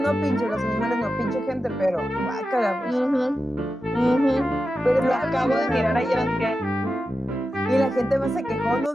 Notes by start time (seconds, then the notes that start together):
Already playing: A4
0.06 G2
0.29 G3 C4 E4 A#4
0.49 D5
0.53 C2 C5
0.77 G3 C4 E4 A#4
1.01 G#1 C5
1.23 G3 C4 E4
1.28 A4
1.48 G1
1.69 G3 A#3 D4
1.95 C#2 A4
2.08 A#4
2.16 G3 A#3 C4
2.32 A4
2.44 G4
2.56 F4
2.79 E4
2.92 D4
3.35 D2
3.57 F3 A3 D4
3.82 A1 A4
3.95 A#4
4.04 F3 A3 D4
4.18 A4
4.29 D2 A4
4.36 G4
4.41 F4
4.50 F3 A3 D4
4.66 E4
4.75 A1 D4
4.97 F3 A3 D4 F4
5.22 A1 E4
5.35 F4
5.44 A3 C4 E4 G4
5.68 E2 A4
5.83 C5
5.89 A3 C4 E4
5.95 A#4
5.99 A4
6.05 A#4
6.14 A1 A4
6.27 A#4
6.36 A3 C4 E4 A4
6.60 G2 G4
6.82 A3 C4 E4 F4
7.08 C2
7.28 G3 C4 E4
7.54 G2 G4
7.66 A4
7.75 G3 C4 E4
7.90 G4
8.00 C2
8.22 G3 C4 E4
8.44 G#1 A4 A#4
8.58 A#4
8.68 G3 C4 E4
8.82 A4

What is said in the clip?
no pinches, los animales no, pinche gente, pero guácala, pues. Pero lo acabo de mirar ayer antier. Y la gente más se quejó, no